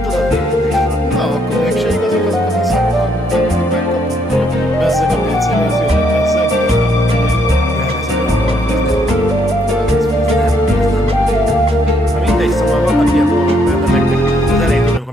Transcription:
Already playing: upright bass G1, nylon-string guitar G3 A#3 F4 A4, string section A#3 G4 A4 F5
0.10 ocarina C5, shaker
0.30 upright bass D2, nylon-string guitar D3 A#3 F4 A4, ocarina A4, shaker
0.50 ocarina A#4, shaker
0.70 nylon-string guitar A#3 F4 A4, ocarina G5, shaker
0.90 shaker
1.10 upright bass B1, nylon-string guitar B2 F3 A3 D#4, string section B3 F4 D#5, shaker
1.31 shaker
1.51 nylon-string guitar F3 A3 D#4, ocarina B4, shaker
1.71 ocarina G#4, shaker
1.90 upright bass F#2, nylon-string guitar F#2, ocarina A4, shaker
2.11 nylon-string guitar F3 A3 D#4, ocarina A4, shaker
2.17 ocarina G#4
2.30 ocarina F#5, shaker
2.50 ocarina F5, shaker
2.70 upright bass A#1, nylon-string guitar A#2 F3 A3 D4, string section F4 D5, ocarina G5, shaker
2.90 ocarina D5, shaker
3.30 nylon-string guitar F3 A3 D4, shaker
3.49 nylon-string guitar F2, upright bass F2, shaker
3.70 nylon-string guitar F3 A3 D4, shaker
4.10 shaker
4.30 upright bass F1, nylon-string guitar F2 D#3 G#3 C4, string section C4 G#4 D#5, shaker
4.50 nylon-string guitar D#3 G#3 C4, ocarina C5, shaker
4.74 ocarina D#5
4.89 shaker
4.93 ocarina G5
5.09 upright bass A#1, nylon-string guitar A#2 F#3 G#3 D4, string section A#3 F#4 D6, shaker
5.14 ocarina G#4
5.29 ocarina F#5, shaker
5.50 nylon-string guitar F#3 G#3 D4, ocarina E5
5.69 ocarina D5, shaker
5.88 upright bass D#2, nylon-string guitar D#3 G3 A#3, string section G4, ocarina D#5, kick, cross-stick, closed hi-hat, shaker
6.09 closed hi-hat, shaker
6.29 closed hi-hat
6.49 nylon-string guitar G3 A#3 D4, ocarina C5, closed hi-hat, shaker
6.69 upright bass A#1, nylon-string guitar A#2, ocarina A#4, kick, cross-stick, closed hi-hat, shaker
6.89 closed hi-hat, shaker
7.08 nylon-string guitar G3 A#3 D4, cross-stick, closed hi-hat, shaker
7.29 kick, closed hi-hat, shaker
7.48 upright bass D2, nylon-string guitar D3 F#3 C4 D#4, string section C4 D#4 F#4, kick, closed hi-hat, shaker
7.69 closed hi-hat, shaker
7.89 cross-stick, closed hi-hat
8.09 nylon-string guitar F#3 C4 D#4, closed hi-hat, shaker
8.28 upright bass A1, nylon-string guitar A2, kick, closed hi-hat, shaker
8.48 cross-stick, closed hi-hat, shaker
8.68 nylon-string guitar F#3 C4 D#4, closed hi-hat, shaker
8.88 ocarina G#4, kick, closed hi-hat, shaker
9.07 upright bass G1, nylon-string guitar G3 A#3 F4 A4, string section A#3 G4 A4 F5, ocarina A4, kick, cross-stick, closed hi-hat, shaker
9.28 ocarina D5, closed hi-hat, shaker
9.48 ocarina F5, closed hi-hat, shaker
9.68 nylon-string guitar A#3 F4 A4, ocarina A4, closed hi-hat, shaker
9.88 upright bass D2, nylon-string guitar D3, ocarina A#4, kick, cross-stick, closed hi-hat, shaker
10.08 ocarina D5, closed hi-hat, shaker
10.28 nylon-string guitar A#3 F4 A4, ocarina F5, cross-stick, closed hi-hat, shaker
10.48 ocarina A4, kick, closed hi-hat, shaker
10.68 upright bass G1, nylon-string guitar G3 A#3 F4 A4, ocarina A#4, kick, closed hi-hat, shaker
10.88 ocarina A4, closed hi-hat, shaker
11.08 cross-stick, closed hi-hat
11.12 ocarina G5
11.27 nylon-string guitar A#3 F4 A4, closed hi-hat, shaker
11.31 ocarina F5
11.36 ocarina E5
11.47 upright bass D2, nylon-string guitar D3, kick, closed hi-hat, shaker
11.52 ocarina F5
11.67 ocarina A#4, cross-stick, closed hi-hat, shaker
11.86 nylon-string guitar A#3 F4 A4, closed hi-hat
12.07 kick, closed hi-hat, shaker
12.26 upright bass A#1, nylon-string guitar A#2 A3 D4 F4, string section A3 D5 F5 A#5, kick, cross-stick, closed hi-hat, shaker
12.32 ocarina F4
12.47 closed hi-hat, shaker
12.52 ocarina C5
12.67 closed hi-hat, shaker
12.87 nylon-string guitar A3 D4 F4, closed hi-hat, shaker
12.92 ocarina D4
13.07 upright bass F2, nylon-string guitar F3, kick, cross-stick, closed hi-hat, shaker
13.12 ocarina D4
13.27 closed hi-hat, shaker
13.31 ocarina F4
13.47 nylon-string guitar A3 D4 F4, cross-stick, closed hi-hat
13.67 kick, closed hi-hat, shaker
13.71 ocarina G4
13.87 upright bass F1, nylon-string guitar F3 G#3 D#4, ocarina G4, string section G#4 G5 D#6, kick, closed hi-hat, shaker
14.07 ocarina G#4, closed hi-hat, shaker
14.27 cross-stick, closed hi-hat
14.47 nylon-string guitar G#3 D4 F4, kick, closed hi-hat, shaker
14.67 upright bass A#1, nylon-string guitar A#2, string section A#5 D6, kick, closed hi-hat, shaker
14.87 cross-stick, closed hi-hat, shaker

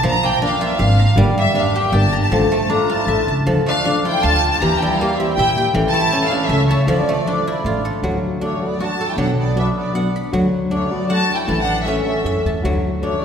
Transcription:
Already playing: guzheng A3 D4 A4 A5
0.02 upright bass A#1, nylon-string guitar A#2 D3 F3 A#3 D4 A#4, guzheng F3, violin section A#5
0.23 guzheng A#3, violin section G5
0.40 nylon-string guitar F3 A#3 D4 A#4, guzheng D4
0.45 violin section F5
0.60 nylon-string guitar F3 A#3 D4 A#4, guzheng F4, violin section E5
0.78 upright bass G#1, nylon-string guitar F3 A#3 D4 A#4, guzheng F5, violin section F5
0.99 guzheng A#5
1.16 upright bass G1, nylon-string guitar G2 D3 G3 A#3 D4 A#4, guzheng G3
1.38 guzheng A#3, violin section E5
1.52 nylon-string guitar G3 A#3 D4 A#4, guzheng D4
1.57 violin section F5
1.75 guzheng G4, violin section G5
1.91 upright bass G1, nylon-string guitar G3 A#3 D4 A#4, guzheng G5, violin section A5
2.11 nylon-string guitar G3 A#3 D4 A#4, guzheng A#5
2.22 violin section A5
2.31 upright bass A1, nylon-string guitar A2 D3 A3 D4 F4 A4, guzheng F3
2.52 guzheng A3
2.68 nylon-string guitar A3 D4 F4 A4, guzheng D4, violin section A#5
2.74 trumpet F4
2.89 nylon-string guitar A3 D4 F4, guzheng F4, violin section A5
2.94 trumpet E4
3.07 upright bass A1, nylon-string guitar A3 C#4 E4 A4, guzheng E5
3.28 upright bass C#2, guzheng A5
3.45 upright bass D2, nylon-string guitar D3 F3 A3 D4 A4, guzheng F3
3.66 guzheng A3, trumpet D4, violin section F5
3.84 nylon-string guitar F3 A3 D4 A4, guzheng D4
4.03 nylon-string guitar F3 A3 D4 A4, trumpet E4, guzheng F4, violin section G5
4.22 upright bass D2, nylon-string guitar F3 A3 D4 A4, trumpet F4, guzheng F5, violin section A5
4.44 guzheng A5
4.51 trumpet F4, violin section A5
4.60 upright bass E2, nylon-string guitar E3 A#3 E4 G4, guzheng E3, trumpet G4, violin section A#5
4.78 violin section G5
4.82 guzheng G3, trumpet E4
4.94 violin section F5
5.00 nylon-string guitar E3 A#3 E4 G4, trumpet A#3, guzheng A#3
5.14 nylon-string guitar E3, trumpet C4, violin section E5
5.19 nylon-string guitar A#3 E4 G4, guzheng E4
5.32 nylon-string guitar E3 A#3 E4, trumpet E4, violin section G5
5.37 upright bass A#2, nylon-string guitar G4, guzheng E5
5.56 nylon-string guitar E3 A#3 E4 G4, guzheng G5
5.73 upright bass A1, nylon-string guitar A2 E3 A3 C#4 E4 A4, guzheng E3
5.89 trumpet E4, violin section A5
5.94 guzheng A3
6.12 nylon-string guitar A3 C#4 E4 A4, guzheng C#4
6.26 trumpet D4, violin section F5
6.31 nylon-string guitar A3 C#4 E4 A4, guzheng E4
6.46 upright bass C#2, nylon-string guitar A3 C#4 E4 A4, trumpet C#4, violin section E5, guzheng E5
6.66 trumpet A3, violin section C#5
6.71 guzheng A5
6.86 upright bass D2, nylon-string guitar D3 F3 A3 E4 A4, guzheng F3, trumpet A3, violin section D5
7.09 guzheng A3
7.25 nylon-string guitar F3 A3 E4 A4, guzheng D4
7.47 guzheng E4
7.63 upright bass A1, nylon-string guitar F3 A3 E4 A4, guzheng F4
7.85 guzheng A4
8.02 upright bass D2, nylon-string guitar D3 E3 A3 D4 F#4, guzheng F#3
8.40 nylon-string guitar E3 A3 D4 F#4, guzheng D4
8.44 trumpet A3, violin section C#5
8.60 nylon-string guitar E3 A3 D4 F#4
8.66 trumpet B3, violin section D5
8.78 nylon-string guitar E3 A3 D4 F#4, guzheng F#4, violin section A5
8.83 trumpet F#4
9.01 guzheng A4
9.10 trumpet E4, violin section G5
9.16 upright bass B1, nylon-string guitar B2 F#3 B3 D4 F#4, guzheng F#3, trumpet D4
9.21 violin section F#5
9.38 trumpet B3, violin section D5
9.55 nylon-string guitar F#3 B3 D4 F#4, trumpet B3, guzheng D4
9.59 violin section E5
9.76 trumpet B3, violin section D5
9.93 nylon-string guitar F#3 B3 D4 F#4, guzheng F#5
10.16 guzheng B5
10.31 upright bass D2, nylon-string guitar D3 F#3 A3 D4 F#4, guzheng F#3
10.69 nylon-string guitar F#3 A3 D4 F#4, guzheng D4, violin section C#5
10.75 trumpet A3
10.89 nylon-string guitar F#3 A3 D4 F#4, trumpet B3, violin section D5
11.07 nylon-string guitar F#3 A3 D4 F#4, trumpet F#4, guzheng F#5, violin section A5
11.30 guzheng A5
11.35 trumpet E4, violin section G5
11.45 upright bass A1, nylon-string guitar A2 E3 A3 C#4 E4 A4, guzheng E3, trumpet E4, violin section A5
11.61 trumpet D4, violin section F#5
11.83 nylon-string guitar A3 C#4 E4 A4, trumpet C#4, violin section E5
11.88 guzheng C#4
12.04 nylon-string guitar A3 C#4 E4 A4, trumpet C#4, violin section E5
12.23 upright bass F#2, nylon-string guitar A3 C#4 E4 A4, guzheng E5
12.45 upright bass E2, nylon-string guitar A3 C#4 E4 A4, guzheng A5
12.62 upright bass D2, nylon-string guitar D3 E3 A3 E4 F#4, guzheng F#3
13.01 nylon-string guitar E3 A3 E4 F#4, guzheng D4, violin section C#5
13.05 trumpet A3
13.20 nylon-string guitar E3 A3 E4

